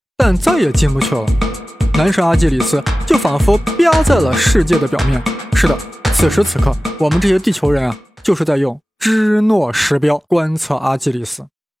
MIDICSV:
0, 0, Header, 1, 2, 480
1, 0, Start_track
1, 0, Tempo, 530973
1, 195, Time_signature, 4, 2, 24, 8
1, 8378, End_track
2, 0, Start_track
2, 0, Title_t, "Drums"
2, 195, Note_on_c, 9, 36, 106
2, 195, Note_on_c, 9, 82, 67
2, 285, Note_off_c, 9, 36, 0
2, 285, Note_off_c, 9, 82, 0
2, 320, Note_on_c, 9, 82, 51
2, 410, Note_off_c, 9, 82, 0
2, 433, Note_on_c, 9, 82, 76
2, 434, Note_on_c, 9, 37, 86
2, 523, Note_off_c, 9, 82, 0
2, 524, Note_off_c, 9, 37, 0
2, 560, Note_on_c, 9, 82, 49
2, 650, Note_off_c, 9, 82, 0
2, 673, Note_on_c, 9, 82, 73
2, 674, Note_on_c, 9, 36, 92
2, 763, Note_off_c, 9, 82, 0
2, 764, Note_off_c, 9, 36, 0
2, 801, Note_on_c, 9, 82, 48
2, 892, Note_off_c, 9, 82, 0
2, 916, Note_on_c, 9, 82, 99
2, 918, Note_on_c, 9, 37, 92
2, 1006, Note_off_c, 9, 82, 0
2, 1008, Note_off_c, 9, 37, 0
2, 1038, Note_on_c, 9, 82, 54
2, 1128, Note_off_c, 9, 82, 0
2, 1154, Note_on_c, 9, 82, 80
2, 1155, Note_on_c, 9, 36, 111
2, 1245, Note_off_c, 9, 82, 0
2, 1246, Note_off_c, 9, 36, 0
2, 1278, Note_on_c, 9, 82, 52
2, 1280, Note_on_c, 9, 37, 101
2, 1368, Note_off_c, 9, 82, 0
2, 1370, Note_off_c, 9, 37, 0
2, 1395, Note_on_c, 9, 82, 97
2, 1485, Note_off_c, 9, 82, 0
2, 1517, Note_on_c, 9, 82, 49
2, 1608, Note_off_c, 9, 82, 0
2, 1633, Note_on_c, 9, 82, 79
2, 1634, Note_on_c, 9, 36, 89
2, 1723, Note_off_c, 9, 82, 0
2, 1724, Note_off_c, 9, 36, 0
2, 1757, Note_on_c, 9, 37, 86
2, 1758, Note_on_c, 9, 82, 54
2, 1848, Note_off_c, 9, 37, 0
2, 1849, Note_off_c, 9, 82, 0
2, 1874, Note_on_c, 9, 82, 93
2, 1964, Note_off_c, 9, 82, 0
2, 1999, Note_on_c, 9, 82, 53
2, 2090, Note_off_c, 9, 82, 0
2, 2114, Note_on_c, 9, 36, 111
2, 2114, Note_on_c, 9, 82, 67
2, 2205, Note_off_c, 9, 36, 0
2, 2205, Note_off_c, 9, 82, 0
2, 2240, Note_on_c, 9, 82, 49
2, 2330, Note_off_c, 9, 82, 0
2, 2352, Note_on_c, 9, 82, 80
2, 2353, Note_on_c, 9, 37, 88
2, 2443, Note_off_c, 9, 82, 0
2, 2444, Note_off_c, 9, 37, 0
2, 2479, Note_on_c, 9, 82, 47
2, 2570, Note_off_c, 9, 82, 0
2, 2592, Note_on_c, 9, 82, 71
2, 2593, Note_on_c, 9, 36, 98
2, 2597, Note_on_c, 9, 39, 91
2, 2683, Note_off_c, 9, 82, 0
2, 2684, Note_off_c, 9, 36, 0
2, 2687, Note_off_c, 9, 39, 0
2, 2721, Note_on_c, 9, 82, 46
2, 2811, Note_off_c, 9, 82, 0
2, 2836, Note_on_c, 9, 82, 96
2, 2837, Note_on_c, 9, 37, 96
2, 2926, Note_off_c, 9, 82, 0
2, 2928, Note_off_c, 9, 37, 0
2, 2957, Note_on_c, 9, 82, 53
2, 3048, Note_off_c, 9, 82, 0
2, 3074, Note_on_c, 9, 82, 79
2, 3075, Note_on_c, 9, 36, 110
2, 3165, Note_off_c, 9, 36, 0
2, 3165, Note_off_c, 9, 82, 0
2, 3198, Note_on_c, 9, 82, 56
2, 3289, Note_off_c, 9, 82, 0
2, 3316, Note_on_c, 9, 82, 101
2, 3318, Note_on_c, 9, 37, 86
2, 3406, Note_off_c, 9, 82, 0
2, 3409, Note_off_c, 9, 37, 0
2, 3438, Note_on_c, 9, 82, 50
2, 3528, Note_off_c, 9, 82, 0
2, 3553, Note_on_c, 9, 82, 77
2, 3554, Note_on_c, 9, 36, 87
2, 3555, Note_on_c, 9, 39, 92
2, 3644, Note_off_c, 9, 36, 0
2, 3644, Note_off_c, 9, 82, 0
2, 3645, Note_off_c, 9, 39, 0
2, 3678, Note_on_c, 9, 82, 54
2, 3680, Note_on_c, 9, 45, 83
2, 3769, Note_off_c, 9, 82, 0
2, 3771, Note_off_c, 9, 45, 0
2, 3794, Note_on_c, 9, 82, 95
2, 3885, Note_off_c, 9, 82, 0
2, 3916, Note_on_c, 9, 37, 80
2, 3919, Note_on_c, 9, 82, 53
2, 4006, Note_off_c, 9, 37, 0
2, 4009, Note_off_c, 9, 82, 0
2, 4034, Note_on_c, 9, 36, 108
2, 4034, Note_on_c, 9, 82, 69
2, 4125, Note_off_c, 9, 36, 0
2, 4125, Note_off_c, 9, 82, 0
2, 4160, Note_on_c, 9, 82, 50
2, 4250, Note_off_c, 9, 82, 0
2, 4273, Note_on_c, 9, 82, 79
2, 4274, Note_on_c, 9, 37, 88
2, 4363, Note_off_c, 9, 82, 0
2, 4364, Note_off_c, 9, 37, 0
2, 4400, Note_on_c, 9, 82, 49
2, 4490, Note_off_c, 9, 82, 0
2, 4513, Note_on_c, 9, 36, 94
2, 4513, Note_on_c, 9, 82, 75
2, 4517, Note_on_c, 9, 39, 94
2, 4603, Note_off_c, 9, 82, 0
2, 4604, Note_off_c, 9, 36, 0
2, 4608, Note_off_c, 9, 39, 0
2, 4642, Note_on_c, 9, 82, 46
2, 4732, Note_off_c, 9, 82, 0
2, 4756, Note_on_c, 9, 82, 95
2, 4758, Note_on_c, 9, 37, 92
2, 4847, Note_off_c, 9, 82, 0
2, 4848, Note_off_c, 9, 37, 0
2, 4878, Note_on_c, 9, 82, 54
2, 4969, Note_off_c, 9, 82, 0
2, 4995, Note_on_c, 9, 36, 110
2, 4995, Note_on_c, 9, 82, 79
2, 5085, Note_off_c, 9, 82, 0
2, 5086, Note_off_c, 9, 36, 0
2, 5119, Note_on_c, 9, 82, 53
2, 5120, Note_on_c, 9, 37, 98
2, 5209, Note_off_c, 9, 82, 0
2, 5211, Note_off_c, 9, 37, 0
2, 5236, Note_on_c, 9, 82, 100
2, 5326, Note_off_c, 9, 82, 0
2, 5358, Note_on_c, 9, 82, 52
2, 5448, Note_off_c, 9, 82, 0
2, 5473, Note_on_c, 9, 82, 77
2, 5474, Note_on_c, 9, 36, 89
2, 5475, Note_on_c, 9, 39, 91
2, 5564, Note_off_c, 9, 36, 0
2, 5564, Note_off_c, 9, 82, 0
2, 5565, Note_off_c, 9, 39, 0
2, 5597, Note_on_c, 9, 37, 89
2, 5598, Note_on_c, 9, 82, 53
2, 5601, Note_on_c, 9, 45, 86
2, 5688, Note_off_c, 9, 37, 0
2, 5689, Note_off_c, 9, 82, 0
2, 5691, Note_off_c, 9, 45, 0
2, 5714, Note_on_c, 9, 82, 93
2, 5805, Note_off_c, 9, 82, 0
2, 5840, Note_on_c, 9, 82, 54
2, 5930, Note_off_c, 9, 82, 0
2, 5955, Note_on_c, 9, 36, 111
2, 5955, Note_on_c, 9, 82, 67
2, 6045, Note_off_c, 9, 36, 0
2, 6045, Note_off_c, 9, 82, 0
2, 6080, Note_on_c, 9, 82, 51
2, 6171, Note_off_c, 9, 82, 0
2, 6193, Note_on_c, 9, 82, 78
2, 6194, Note_on_c, 9, 37, 88
2, 6284, Note_off_c, 9, 82, 0
2, 6285, Note_off_c, 9, 37, 0
2, 6320, Note_on_c, 9, 82, 48
2, 6411, Note_off_c, 9, 82, 0
2, 6433, Note_on_c, 9, 82, 73
2, 6434, Note_on_c, 9, 36, 94
2, 6437, Note_on_c, 9, 39, 99
2, 6523, Note_off_c, 9, 82, 0
2, 6524, Note_off_c, 9, 36, 0
2, 6528, Note_off_c, 9, 39, 0
2, 6562, Note_on_c, 9, 82, 45
2, 6652, Note_off_c, 9, 82, 0
2, 6676, Note_on_c, 9, 82, 97
2, 6767, Note_off_c, 9, 82, 0
2, 6798, Note_on_c, 9, 82, 54
2, 6889, Note_off_c, 9, 82, 0
2, 6914, Note_on_c, 9, 82, 78
2, 6915, Note_on_c, 9, 36, 113
2, 7005, Note_off_c, 9, 82, 0
2, 7006, Note_off_c, 9, 36, 0
2, 7038, Note_on_c, 9, 82, 52
2, 7129, Note_off_c, 9, 82, 0
2, 7155, Note_on_c, 9, 82, 104
2, 7158, Note_on_c, 9, 37, 89
2, 7246, Note_off_c, 9, 82, 0
2, 7248, Note_off_c, 9, 37, 0
2, 7278, Note_on_c, 9, 82, 50
2, 7368, Note_off_c, 9, 82, 0
2, 7393, Note_on_c, 9, 82, 77
2, 7394, Note_on_c, 9, 36, 90
2, 7395, Note_on_c, 9, 39, 89
2, 7484, Note_off_c, 9, 36, 0
2, 7484, Note_off_c, 9, 82, 0
2, 7485, Note_off_c, 9, 39, 0
2, 7518, Note_on_c, 9, 82, 54
2, 7521, Note_on_c, 9, 45, 86
2, 7609, Note_off_c, 9, 82, 0
2, 7611, Note_off_c, 9, 45, 0
2, 7634, Note_on_c, 9, 82, 95
2, 7725, Note_off_c, 9, 82, 0
2, 7756, Note_on_c, 9, 37, 80
2, 7759, Note_on_c, 9, 82, 54
2, 7847, Note_off_c, 9, 37, 0
2, 7850, Note_off_c, 9, 82, 0
2, 8378, End_track
0, 0, End_of_file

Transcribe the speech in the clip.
但再也进不去了。男神阿基里斯就仿佛压在了世界的表面。是的，此时此刻，我们这些地球人啊，就是在用芝诺时标观测阿基里斯，